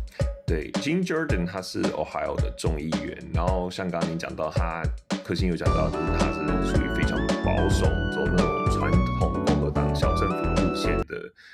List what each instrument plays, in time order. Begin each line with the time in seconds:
0.08 closed hi-hat
0.20 kick, closed hi-hat, cowbell
0.48 kick, closed hi-hat
0.62 closed hi-hat
0.74 snare, clap, closed hi-hat, cowbell
0.89 closed hi-hat
1.03 closed hi-hat
1.16 closed hi-hat
1.29 kick, closed hi-hat, cowbell
1.58 closed hi-hat
1.71 closed hi-hat
1.84 snare, clap, closed hi-hat, cowbell
2.12 closed hi-hat
2.26 closed hi-hat
2.38 kick, closed hi-hat, cowbell
2.66 kick, closed hi-hat
2.80 closed hi-hat
2.93 snare, clap, closed hi-hat, cowbell
3.07 closed hi-hat
3.21 closed hi-hat
3.34 kick, closed hi-hat
3.47 kick, closed hi-hat, cowbell
3.76 closed hi-hat
3.89 closed hi-hat
4.02 snare, clap, closed hi-hat, cowbell
4.29 closed hi-hat
4.44 closed hi-hat
4.56 kick, closed hi-hat, cowbell
4.71 closed hi-hat
4.84 kick, closed hi-hat
4.98 closed hi-hat
5.11 snare, clap, closed hi-hat, cowbell
5.25 closed hi-hat
5.39 kick, closed hi-hat
5.52 closed hi-hat
5.66 analog synth bass E1, analog synth pad E3 G3 D4 F#4, tine electric piano G3 D4 E4 F#4 B4, analog synth lead D6, kick, closed hi-hat, crash, cowbell
5.93 tine electric piano G3 D4 E4 F#4 D5, analog synth lead E6, closed hi-hat
6.07 analog synth bass E1, closed hi-hat
6.20 snare, clap, closed hi-hat, cowbell
6.48 analog synth bass F#1, analog synth pad F#3 E4 A4, tine electric piano A3 C#4 E4 F#4 C#5, closed hi-hat
6.62 closed hi-hat
6.69 analog synth lead G6
6.74 analog synth bass A1, analog synth lead F#6, kick, closed hi-hat, cowbell
7.03 analog synth bass A1, kick, closed hi-hat
7.16 tine electric piano A3 C#4 E4 F#4 C#5, analog synth lead A6, closed hi-hat
7.29 tine electric piano A3 C#4 E4 F#4 C#5, snare, clap, closed hi-hat, cowbell
7.44 analog synth bass F#1, closed hi-hat
7.57 analog synth bass E1, analog synth pad D3 E3 G3 F#4, tine electric piano G3 D4 E4 F#4 B4, analog synth lead G6, open hi-hat
7.71 analog synth bass F#1, kick, closed hi-hat
7.84 analog synth bass E1, analog synth lead F#6, kick, closed hi-hat, cowbell
8.12 closed hi-hat
8.25 analog synth bass E1, closed hi-hat
8.38 tine electric piano G3 D4 E4 F#4 A4, analog synth lead D6, snare, clap, closed hi-hat, cowbell
8.66 analog synth bass G1, kick, closed hi-hat
8.80 analog synth lead C#6, closed hi-hat
8.93 analog synth bass B1, analog synth pad A3 B3, kick, closed hi-hat, cowbell
9.21 analog synth bass F#2, kick, closed hi-hat
9.34 tine electric piano A3 C#4 D4 F#4 B4, closed hi-hat
9.47 analog synth bass D2, snare, clap, closed hi-hat, cowbell
9.62 closed hi-hat
9.75 analog synth bass D2, tine electric piano A3 C#4 D4 F#4 D5, open hi-hat
9.89 closed hi-hat
10.02 analog synth bass E1, analog synth pad E3 G3 D4 F#4, tine electric piano G3 D4 E4 F#4 B4, analog synth lead D6, kick, closed hi-hat, cowbell
10.29 tine electric piano G3 D4 E4 F#4 B4, analog synth lead E6, closed hi-hat
10.44 analog synth bass E1, closed hi-hat
10.57 snare, clap, closed hi-hat, cowbell
10.84 analog synth bass F#1, analog synth pad F#3 E4 A4, tine electric piano A3 C#4 E4 F#4 C#5, closed hi-hat
10.99 closed hi-hat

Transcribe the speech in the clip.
对，Jim Jordan 他是 Ohio 的众议员，然后像刚刚您讲到，他可心有讲到，就是他是属于非常保守，走那种传统共和党小政府路线的